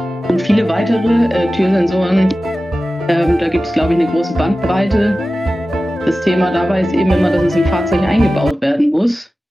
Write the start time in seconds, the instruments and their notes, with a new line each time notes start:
Already playing: nylon-string guitar C3 C4 F4 A4, charango A4 C5 F5, quena F5
0.22 nylon-string guitar C4 F4 A4, charango A4 C5 F5, quena E5
0.36 charango C5 F5, quena D5
0.50 nylon-string guitar A2, charango E4 A4 C5 E5 A5
0.64 quena E5 F5
0.77 nylon-string guitar C4 E4 A4, charango E4 A4 E5 A5
0.92 charango E4 A4 A5, quena G5
1.05 nylon-string guitar E2, charango E4 A4 C5 E5 A5, quena A5
1.33 nylon-string guitar C4 E4 A4, charango E4 A4 E5 A5, quena G5
1.48 charango E4 A4 A5
1.61 nylon-string guitar E2, charango E4 A4 C5 E5 A5
1.88 nylon-string guitar C4 E4 A4, charango E4 A4 E5 A5
2.03 charango E4 A4 A5
2.16 nylon-string guitar E2, charango E4 A4 C5 E5 A5
2.43 nylon-string guitar C4 E4 A4, charango E4 A4 E5 A5, quena E5
2.55 charango E4 A4 A5, quena D5
2.72 nylon-string guitar D3, charango A4 D5 F5, bombo low
2.80 quena E5
2.99 nylon-string guitar D4 F4 A4, charango A4 D5 F5
3.08 quena F5
3.15 charango D5 F5
3.22 quena G5
3.27 nylon-string guitar A2, charango A4 D5 F5, bombo low
3.44 quena G5
3.49 quena F5
3.54 nylon-string guitar D4 F4 A4, charango A4 D5 F5, bombo rim, bombo low
3.67 charango D5 F5
3.81 nylon-string guitar F3, charango A4 C5 F5, bombo low
4.07 nylon-string guitar C4 F4 A4, charango A4 C5 F5
4.22 charango C5 F5
4.35 nylon-string guitar C3, charango A4 C5 F5, bombo low
4.58 quena E5
4.63 nylon-string guitar C4 F4 A4, charango A4 C5 F5, bombo rim, bombo low
4.72 quena E5
4.77 charango C5 F5
4.88 nylon-string guitar A2, charango E4 A4 C5 E5, quena C5, bombo low
4.92 charango A5
5.18 nylon-string guitar C4 E4 A4, charango E4 A4 E5 A5
5.29 quena E5, charango A5
5.34 charango E4 A4
5.45 nylon-string guitar E2, charango E4 A4 C5 E5 A5, bombo low
5.68 nylon-string guitar C4, quena D5
5.73 nylon-string guitar E4 A4, charango E4 A4 E5 A5, bombo rim, bombo low
5.88 charango E4 A4 A5
5.97 nylon-string guitar E2, quena C5, charango C5
6.01 charango E4 A4 E5 A5
6.27 nylon-string guitar C4 E4 A4, charango E4 A4 E5 A5
6.40 charango E4 A4 A5
6.55 nylon-string guitar E2, charango E4 A4 C5 E5 A5
6.82 nylon-string guitar C4 E4 A4, charango E4 A4 E5 A5
6.97 charango E4 A4 A5
7.09 nylon-string guitar G2, pan flute D4, charango G4 B4 D5 G5 B5, quena D5, bombo low
7.37 nylon-string guitar D3, charango B4 D5 G5 B5, bombo low
7.51 pan flute E4, charango B4 D5 B5, quena E5
7.65 nylon-string guitar D4, charango G4 B4 D5 G5 B5, bombo low
7.91 nylon-string guitar D3, pan flute G4, charango B4 D5 G5 B5, quena G5, bombo rim, bombo low
8.06 charango B4 D5 B5, bombo low
8.18 nylon-string guitar D3, charango G4 B4 D5 G5 B5, pan flute G4, quena G5, bombo low
8.46 pan flute E4, nylon-string guitar B4, charango B4 D5 G5 B5, quena E5, bombo low